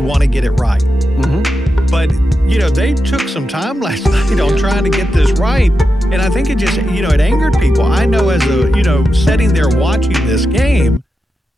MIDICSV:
0, 0, Header, 1, 6, 480
1, 0, Start_track
1, 0, Tempo, 434783
1, 638, Time_signature, 4, 2, 24, 8
1, 12110, End_track
2, 0, Start_track
2, 0, Title_t, "Clean electric guitar"
2, 0, Program_c, 0, 27
2, 4475, Note_on_c, 0, 67, 104
2, 5872, Note_off_c, 0, 67, 0
2, 6402, Note_on_c, 0, 69, 115
2, 8036, Note_off_c, 0, 69, 0
2, 8077, Note_on_c, 0, 70, 80
2, 8305, Note_off_c, 0, 70, 0
2, 8332, Note_on_c, 0, 67, 115
2, 9721, Note_off_c, 0, 67, 0
2, 10234, Note_on_c, 0, 64, 114
2, 12110, Note_off_c, 0, 64, 0
2, 12110, End_track
3, 0, Start_track
3, 0, Title_t, "Synth pluck"
3, 0, Program_c, 1, 84
3, 4475, Note_on_c, 1, 55, 94
3, 4721, Note_on_c, 1, 65, 81
3, 4958, Note_on_c, 1, 67, 80
3, 5422, Note_off_c, 1, 55, 0
3, 5435, Note_on_c, 1, 55, 73
3, 5660, Note_off_c, 1, 65, 0
3, 5673, Note_on_c, 1, 65, 81
3, 6144, Note_off_c, 1, 65, 0
3, 6157, Note_on_c, 1, 65, 81
3, 6384, Note_off_c, 1, 55, 0
3, 6397, Note_on_c, 1, 55, 80
3, 6398, Note_off_c, 1, 67, 0
3, 6625, Note_off_c, 1, 65, 0
3, 6639, Note_on_c, 1, 65, 74
3, 6874, Note_on_c, 1, 67, 81
3, 7344, Note_off_c, 1, 55, 0
3, 7357, Note_on_c, 1, 55, 79
3, 7577, Note_off_c, 1, 65, 0
3, 7590, Note_on_c, 1, 65, 89
3, 8061, Note_off_c, 1, 65, 0
3, 8074, Note_on_c, 1, 65, 81
3, 8315, Note_on_c, 1, 60, 89
3, 8316, Note_off_c, 1, 65, 0
3, 8316, Note_off_c, 1, 67, 0
3, 8318, Note_off_c, 1, 55, 0
3, 8555, Note_on_c, 1, 70, 85
3, 8798, Note_on_c, 1, 72, 84
3, 9263, Note_off_c, 1, 60, 0
3, 9276, Note_on_c, 1, 60, 81
3, 9502, Note_off_c, 1, 70, 0
3, 9515, Note_on_c, 1, 70, 85
3, 9985, Note_off_c, 1, 70, 0
3, 9998, Note_on_c, 1, 70, 81
3, 10223, Note_off_c, 1, 60, 0
3, 10236, Note_on_c, 1, 60, 90
3, 10238, Note_off_c, 1, 72, 0
3, 10467, Note_off_c, 1, 70, 0
3, 10480, Note_on_c, 1, 70, 83
3, 10723, Note_on_c, 1, 72, 82
3, 11186, Note_off_c, 1, 60, 0
3, 11199, Note_on_c, 1, 60, 73
3, 11423, Note_off_c, 1, 70, 0
3, 11436, Note_on_c, 1, 70, 78
3, 11907, Note_off_c, 1, 70, 0
3, 11921, Note_on_c, 1, 70, 89
3, 12110, Note_off_c, 1, 60, 0
3, 12110, Note_off_c, 1, 70, 0
3, 12110, Note_off_c, 1, 72, 0
3, 12110, End_track
4, 0, Start_track
4, 0, Title_t, "Ambient pad"
4, 0, Program_c, 2, 92
4, 0, Note_on_c, 2, 55, 84
4, 0, Note_on_c, 2, 58, 81
4, 0, Note_on_c, 2, 65, 78
4, 0, Note_on_c, 2, 69, 91
4, 595, Note_off_c, 2, 55, 0
4, 600, Note_off_c, 2, 58, 0
4, 600, Note_off_c, 2, 65, 0
4, 600, Note_off_c, 2, 69, 0
4, 637, Note_on_c, 2, 70, 91
4, 638, Note_on_c, 2, 60, 78
4, 638, Note_on_c, 2, 64, 80
4, 639, Note_on_c, 2, 55, 82
4, 4439, Note_off_c, 2, 70, 0
4, 4440, Note_off_c, 2, 55, 0
4, 4440, Note_off_c, 2, 60, 0
4, 4440, Note_off_c, 2, 64, 0
4, 4478, Note_on_c, 2, 53, 87
4, 4478, Note_on_c, 2, 57, 78
4, 4478, Note_on_c, 2, 58, 82
4, 4478, Note_on_c, 2, 67, 90
4, 8280, Note_off_c, 2, 53, 0
4, 8280, Note_off_c, 2, 57, 0
4, 8317, Note_on_c, 2, 52, 83
4, 8319, Note_on_c, 2, 60, 78
4, 12110, Note_off_c, 2, 52, 0
4, 12110, Note_off_c, 2, 58, 0
4, 12110, Note_off_c, 2, 60, 0
4, 12110, Note_off_c, 2, 67, 0
4, 12110, End_track
5, 0, Start_track
5, 0, Title_t, "808-style bass"
5, 0, Program_c, 3, 38
5, 0, Note_on_c, 3, 31, 110
5, 114, Note_off_c, 3, 31, 0
5, 160, Note_on_c, 3, 31, 111
5, 620, Note_off_c, 3, 31, 0
5, 638, Note_on_c, 3, 36, 109
5, 1794, Note_off_c, 3, 36, 0
5, 1838, Note_on_c, 3, 36, 108
5, 2299, Note_off_c, 3, 36, 0
5, 2317, Note_on_c, 3, 36, 102
5, 2548, Note_off_c, 3, 36, 0
5, 2557, Note_on_c, 3, 36, 108
5, 3479, Note_off_c, 3, 36, 0
5, 4478, Note_on_c, 3, 31, 116
5, 5634, Note_off_c, 3, 31, 0
5, 5678, Note_on_c, 3, 31, 104
5, 6139, Note_off_c, 3, 31, 0
5, 6158, Note_on_c, 3, 31, 106
5, 6388, Note_off_c, 3, 31, 0
5, 6398, Note_on_c, 3, 31, 110
5, 7794, Note_off_c, 3, 31, 0
5, 7839, Note_on_c, 3, 31, 113
5, 8299, Note_off_c, 3, 31, 0
5, 8318, Note_on_c, 3, 36, 109
5, 9474, Note_off_c, 3, 36, 0
5, 9518, Note_on_c, 3, 36, 104
5, 9979, Note_off_c, 3, 36, 0
5, 9997, Note_on_c, 3, 36, 104
5, 10228, Note_off_c, 3, 36, 0
5, 10239, Note_on_c, 3, 36, 114
5, 11634, Note_off_c, 3, 36, 0
5, 11680, Note_on_c, 3, 36, 112
5, 12110, Note_off_c, 3, 36, 0
5, 12110, End_track
6, 0, Start_track
6, 0, Title_t, "Drums"
6, 157, Note_on_c, 9, 42, 78
6, 159, Note_on_c, 9, 36, 92
6, 267, Note_off_c, 9, 42, 0
6, 270, Note_off_c, 9, 36, 0
6, 638, Note_on_c, 9, 36, 107
6, 638, Note_on_c, 9, 42, 62
6, 748, Note_off_c, 9, 36, 0
6, 749, Note_off_c, 9, 42, 0
6, 880, Note_on_c, 9, 42, 67
6, 990, Note_off_c, 9, 42, 0
6, 1116, Note_on_c, 9, 42, 67
6, 1226, Note_off_c, 9, 42, 0
6, 1357, Note_on_c, 9, 42, 68
6, 1364, Note_on_c, 9, 37, 94
6, 1468, Note_off_c, 9, 42, 0
6, 1475, Note_off_c, 9, 37, 0
6, 1598, Note_on_c, 9, 42, 77
6, 1605, Note_on_c, 9, 39, 116
6, 1708, Note_off_c, 9, 42, 0
6, 1715, Note_off_c, 9, 39, 0
6, 1838, Note_on_c, 9, 36, 102
6, 1948, Note_off_c, 9, 36, 0
6, 1962, Note_on_c, 9, 37, 92
6, 2072, Note_off_c, 9, 37, 0
6, 2077, Note_on_c, 9, 42, 76
6, 2187, Note_off_c, 9, 42, 0
6, 2317, Note_on_c, 9, 36, 105
6, 2427, Note_off_c, 9, 36, 0
6, 2558, Note_on_c, 9, 36, 107
6, 2558, Note_on_c, 9, 42, 66
6, 2668, Note_off_c, 9, 36, 0
6, 2669, Note_off_c, 9, 42, 0
6, 2798, Note_on_c, 9, 42, 42
6, 2877, Note_off_c, 9, 42, 0
6, 2877, Note_on_c, 9, 42, 55
6, 2958, Note_off_c, 9, 42, 0
6, 2958, Note_on_c, 9, 42, 63
6, 3037, Note_off_c, 9, 42, 0
6, 3037, Note_on_c, 9, 42, 68
6, 3147, Note_off_c, 9, 42, 0
6, 3278, Note_on_c, 9, 42, 60
6, 3388, Note_off_c, 9, 42, 0
6, 3398, Note_on_c, 9, 42, 58
6, 3508, Note_off_c, 9, 42, 0
6, 3517, Note_on_c, 9, 42, 78
6, 3525, Note_on_c, 9, 39, 116
6, 3628, Note_off_c, 9, 42, 0
6, 3635, Note_off_c, 9, 39, 0
6, 3997, Note_on_c, 9, 42, 79
6, 4107, Note_off_c, 9, 42, 0
6, 4478, Note_on_c, 9, 36, 114
6, 4478, Note_on_c, 9, 49, 99
6, 4479, Note_on_c, 9, 42, 67
6, 4588, Note_off_c, 9, 36, 0
6, 4589, Note_off_c, 9, 42, 0
6, 4589, Note_off_c, 9, 49, 0
6, 4720, Note_on_c, 9, 42, 68
6, 4830, Note_off_c, 9, 42, 0
6, 4957, Note_on_c, 9, 42, 72
6, 5067, Note_off_c, 9, 42, 0
6, 5198, Note_on_c, 9, 42, 69
6, 5205, Note_on_c, 9, 37, 96
6, 5308, Note_off_c, 9, 42, 0
6, 5315, Note_off_c, 9, 37, 0
6, 5438, Note_on_c, 9, 42, 81
6, 5446, Note_on_c, 9, 39, 123
6, 5549, Note_off_c, 9, 42, 0
6, 5556, Note_off_c, 9, 39, 0
6, 5678, Note_on_c, 9, 36, 107
6, 5789, Note_off_c, 9, 36, 0
6, 5803, Note_on_c, 9, 37, 95
6, 5913, Note_off_c, 9, 37, 0
6, 5917, Note_on_c, 9, 42, 82
6, 6027, Note_off_c, 9, 42, 0
6, 6157, Note_on_c, 9, 36, 107
6, 6268, Note_off_c, 9, 36, 0
6, 6398, Note_on_c, 9, 36, 114
6, 6398, Note_on_c, 9, 42, 63
6, 6508, Note_off_c, 9, 36, 0
6, 6509, Note_off_c, 9, 42, 0
6, 6639, Note_on_c, 9, 42, 66
6, 6750, Note_off_c, 9, 42, 0
6, 6876, Note_on_c, 9, 42, 72
6, 6987, Note_off_c, 9, 42, 0
6, 7118, Note_on_c, 9, 42, 72
6, 7228, Note_off_c, 9, 42, 0
6, 7359, Note_on_c, 9, 42, 77
6, 7366, Note_on_c, 9, 39, 119
6, 7469, Note_off_c, 9, 42, 0
6, 7476, Note_off_c, 9, 39, 0
6, 7837, Note_on_c, 9, 42, 80
6, 7839, Note_on_c, 9, 36, 95
6, 7947, Note_off_c, 9, 42, 0
6, 7950, Note_off_c, 9, 36, 0
6, 8318, Note_on_c, 9, 36, 117
6, 8318, Note_on_c, 9, 42, 67
6, 8428, Note_off_c, 9, 36, 0
6, 8428, Note_off_c, 9, 42, 0
6, 8560, Note_on_c, 9, 42, 70
6, 8670, Note_off_c, 9, 42, 0
6, 8795, Note_on_c, 9, 42, 70
6, 8906, Note_off_c, 9, 42, 0
6, 9037, Note_on_c, 9, 42, 70
6, 9044, Note_on_c, 9, 37, 96
6, 9147, Note_off_c, 9, 42, 0
6, 9154, Note_off_c, 9, 37, 0
6, 9278, Note_on_c, 9, 42, 80
6, 9285, Note_on_c, 9, 39, 124
6, 9388, Note_off_c, 9, 42, 0
6, 9396, Note_off_c, 9, 39, 0
6, 9518, Note_on_c, 9, 36, 101
6, 9629, Note_off_c, 9, 36, 0
6, 9643, Note_on_c, 9, 37, 96
6, 9753, Note_off_c, 9, 37, 0
6, 9757, Note_on_c, 9, 42, 83
6, 9868, Note_off_c, 9, 42, 0
6, 9998, Note_on_c, 9, 36, 104
6, 10108, Note_off_c, 9, 36, 0
6, 10238, Note_on_c, 9, 36, 116
6, 10238, Note_on_c, 9, 42, 66
6, 10349, Note_off_c, 9, 36, 0
6, 10349, Note_off_c, 9, 42, 0
6, 10478, Note_on_c, 9, 42, 40
6, 10558, Note_off_c, 9, 42, 0
6, 10558, Note_on_c, 9, 42, 54
6, 10638, Note_off_c, 9, 42, 0
6, 10638, Note_on_c, 9, 42, 67
6, 10717, Note_off_c, 9, 42, 0
6, 10717, Note_on_c, 9, 42, 75
6, 10827, Note_off_c, 9, 42, 0
6, 10959, Note_on_c, 9, 42, 61
6, 11069, Note_off_c, 9, 42, 0
6, 11078, Note_on_c, 9, 42, 61
6, 11189, Note_off_c, 9, 42, 0
6, 11199, Note_on_c, 9, 42, 79
6, 11206, Note_on_c, 9, 39, 121
6, 11309, Note_off_c, 9, 42, 0
6, 11317, Note_off_c, 9, 39, 0
6, 11677, Note_on_c, 9, 42, 84
6, 11680, Note_on_c, 9, 36, 99
6, 11788, Note_off_c, 9, 42, 0
6, 11791, Note_off_c, 9, 36, 0
6, 12110, End_track
0, 0, End_of_file